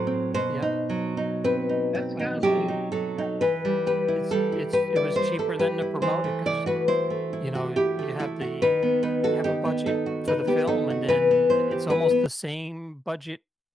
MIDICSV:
0, 0, Header, 1, 2, 480
1, 0, Start_track
1, 0, Key_signature, 1, "minor"
1, 0, Tempo, 1092896
1, 147, Time_signature, 3, 2, 24, 8
1, 627, Tempo, 1005025
1, 1107, Tempo, 978793
1, 1587, Tempo, 903614
1, 2067, Tempo, 862069
1, 4467, Tempo, 826446
1, 5907, Tempo, 790514
1, 6608, End_track
2, 0, Start_track
2, 0, Title_t, "Nylon-string guitar"
2, 0, Program_c, 0, 24
2, 0, Note_on_c, 0, 45, 79
2, 0, Note_on_c, 0, 54, 57
2, 0, Note_on_c, 0, 72, 93
2, 30, Note_on_c, 0, 60, 58
2, 133, Note_off_c, 0, 45, 0
2, 139, Note_off_c, 0, 72, 0
2, 148, Note_off_c, 0, 60, 0
2, 151, Note_off_c, 0, 54, 0
2, 151, Note_on_c, 0, 47, 85
2, 151, Note_on_c, 0, 72, 93
2, 274, Note_on_c, 0, 63, 71
2, 393, Note_on_c, 0, 54, 61
2, 509, Note_off_c, 0, 63, 0
2, 515, Note_on_c, 0, 63, 67
2, 612, Note_off_c, 0, 72, 0
2, 635, Note_on_c, 0, 60, 62
2, 635, Note_on_c, 0, 71, 77
2, 748, Note_off_c, 0, 63, 0
2, 754, Note_on_c, 0, 63, 54
2, 869, Note_off_c, 0, 60, 0
2, 875, Note_on_c, 0, 60, 61
2, 987, Note_off_c, 0, 63, 0
2, 993, Note_on_c, 0, 63, 61
2, 1092, Note_off_c, 0, 71, 0
2, 1105, Note_on_c, 0, 67, 88
2, 1106, Note_off_c, 0, 54, 0
2, 1112, Note_on_c, 0, 54, 65
2, 1224, Note_off_c, 0, 63, 0
2, 1230, Note_on_c, 0, 63, 62
2, 1343, Note_off_c, 0, 54, 0
2, 1343, Note_off_c, 0, 67, 0
2, 1344, Note_on_c, 0, 69, 78
2, 1348, Note_on_c, 0, 54, 53
2, 1469, Note_off_c, 0, 63, 0
2, 1475, Note_on_c, 0, 63, 58
2, 1571, Note_off_c, 0, 47, 0
2, 1573, Note_off_c, 0, 69, 0
2, 1585, Note_off_c, 0, 54, 0
2, 1586, Note_on_c, 0, 71, 89
2, 1588, Note_off_c, 0, 63, 0
2, 1590, Note_off_c, 0, 60, 0
2, 1590, Note_on_c, 0, 52, 70
2, 1713, Note_on_c, 0, 55, 62
2, 1817, Note_off_c, 0, 71, 0
2, 1828, Note_on_c, 0, 67, 52
2, 1830, Note_on_c, 0, 71, 79
2, 1944, Note_on_c, 0, 64, 54
2, 2058, Note_off_c, 0, 71, 0
2, 2064, Note_on_c, 0, 69, 78
2, 2065, Note_off_c, 0, 55, 0
2, 2071, Note_on_c, 0, 55, 53
2, 2176, Note_off_c, 0, 64, 0
2, 2183, Note_on_c, 0, 64, 47
2, 2294, Note_off_c, 0, 67, 0
2, 2297, Note_off_c, 0, 69, 0
2, 2299, Note_on_c, 0, 71, 84
2, 2301, Note_on_c, 0, 67, 64
2, 2416, Note_off_c, 0, 64, 0
2, 2422, Note_off_c, 0, 71, 0
2, 2423, Note_on_c, 0, 64, 50
2, 2426, Note_on_c, 0, 74, 80
2, 2533, Note_off_c, 0, 55, 0
2, 2534, Note_off_c, 0, 74, 0
2, 2536, Note_on_c, 0, 72, 87
2, 2540, Note_on_c, 0, 55, 52
2, 2656, Note_off_c, 0, 64, 0
2, 2658, Note_off_c, 0, 72, 0
2, 2662, Note_on_c, 0, 64, 45
2, 2665, Note_on_c, 0, 69, 70
2, 2776, Note_off_c, 0, 67, 0
2, 2777, Note_off_c, 0, 69, 0
2, 2779, Note_on_c, 0, 71, 73
2, 2783, Note_on_c, 0, 67, 51
2, 2897, Note_off_c, 0, 64, 0
2, 2904, Note_on_c, 0, 64, 53
2, 2995, Note_off_c, 0, 52, 0
2, 3007, Note_off_c, 0, 71, 0
2, 3013, Note_off_c, 0, 55, 0
2, 3015, Note_on_c, 0, 72, 92
2, 3018, Note_off_c, 0, 67, 0
2, 3018, Note_on_c, 0, 52, 67
2, 3019, Note_off_c, 0, 64, 0
2, 3138, Note_on_c, 0, 57, 54
2, 3248, Note_off_c, 0, 72, 0
2, 3259, Note_on_c, 0, 64, 45
2, 3261, Note_on_c, 0, 74, 88
2, 3373, Note_on_c, 0, 66, 59
2, 3377, Note_off_c, 0, 74, 0
2, 3379, Note_on_c, 0, 71, 80
2, 3491, Note_off_c, 0, 64, 0
2, 3493, Note_off_c, 0, 71, 0
2, 3495, Note_on_c, 0, 72, 92
2, 3498, Note_on_c, 0, 64, 59
2, 3613, Note_off_c, 0, 57, 0
2, 3620, Note_on_c, 0, 57, 46
2, 3738, Note_off_c, 0, 64, 0
2, 3745, Note_on_c, 0, 64, 57
2, 3862, Note_off_c, 0, 66, 0
2, 3869, Note_on_c, 0, 66, 57
2, 3967, Note_off_c, 0, 72, 0
2, 3983, Note_off_c, 0, 64, 0
2, 3986, Note_on_c, 0, 67, 85
2, 3990, Note_on_c, 0, 64, 53
2, 4105, Note_off_c, 0, 57, 0
2, 4112, Note_on_c, 0, 57, 48
2, 4221, Note_off_c, 0, 67, 0
2, 4223, Note_off_c, 0, 64, 0
2, 4227, Note_on_c, 0, 69, 64
2, 4229, Note_on_c, 0, 64, 55
2, 4341, Note_off_c, 0, 66, 0
2, 4348, Note_on_c, 0, 66, 55
2, 4445, Note_off_c, 0, 52, 0
2, 4453, Note_off_c, 0, 69, 0
2, 4464, Note_off_c, 0, 64, 0
2, 4464, Note_off_c, 0, 66, 0
2, 4464, Note_on_c, 0, 71, 93
2, 4465, Note_off_c, 0, 57, 0
2, 4468, Note_on_c, 0, 51, 68
2, 4583, Note_on_c, 0, 59, 53
2, 4694, Note_off_c, 0, 71, 0
2, 4701, Note_on_c, 0, 71, 77
2, 4704, Note_on_c, 0, 63, 51
2, 4822, Note_off_c, 0, 71, 0
2, 4822, Note_on_c, 0, 66, 58
2, 4824, Note_on_c, 0, 69, 76
2, 4938, Note_off_c, 0, 66, 0
2, 4940, Note_off_c, 0, 63, 0
2, 4941, Note_on_c, 0, 67, 88
2, 4946, Note_off_c, 0, 69, 0
2, 4947, Note_on_c, 0, 63, 57
2, 5057, Note_off_c, 0, 59, 0
2, 5064, Note_on_c, 0, 59, 44
2, 5175, Note_off_c, 0, 67, 0
2, 5183, Note_off_c, 0, 63, 0
2, 5185, Note_on_c, 0, 69, 77
2, 5190, Note_on_c, 0, 63, 57
2, 5301, Note_on_c, 0, 66, 55
2, 5416, Note_off_c, 0, 69, 0
2, 5420, Note_off_c, 0, 63, 0
2, 5425, Note_on_c, 0, 71, 86
2, 5427, Note_on_c, 0, 63, 55
2, 5534, Note_off_c, 0, 59, 0
2, 5540, Note_on_c, 0, 59, 51
2, 5541, Note_off_c, 0, 66, 0
2, 5543, Note_on_c, 0, 67, 61
2, 5546, Note_off_c, 0, 71, 0
2, 5655, Note_off_c, 0, 63, 0
2, 5657, Note_on_c, 0, 69, 80
2, 5662, Note_on_c, 0, 63, 53
2, 5665, Note_off_c, 0, 67, 0
2, 5790, Note_on_c, 0, 66, 51
2, 5884, Note_off_c, 0, 51, 0
2, 5891, Note_off_c, 0, 69, 0
2, 5896, Note_on_c, 0, 71, 93
2, 5903, Note_off_c, 0, 59, 0
2, 5903, Note_off_c, 0, 63, 0
2, 5903, Note_on_c, 0, 52, 76
2, 5907, Note_off_c, 0, 66, 0
2, 6031, Note_on_c, 0, 59, 60
2, 6135, Note_off_c, 0, 71, 0
2, 6145, Note_on_c, 0, 72, 79
2, 6152, Note_on_c, 0, 64, 52
2, 6275, Note_on_c, 0, 67, 57
2, 6377, Note_off_c, 0, 72, 0
2, 6385, Note_off_c, 0, 64, 0
2, 6390, Note_on_c, 0, 71, 88
2, 6393, Note_on_c, 0, 64, 57
2, 6508, Note_off_c, 0, 59, 0
2, 6515, Note_on_c, 0, 59, 52
2, 6608, Note_off_c, 0, 52, 0
2, 6608, Note_off_c, 0, 59, 0
2, 6608, Note_off_c, 0, 64, 0
2, 6608, Note_off_c, 0, 67, 0
2, 6608, Note_off_c, 0, 71, 0
2, 6608, End_track
0, 0, End_of_file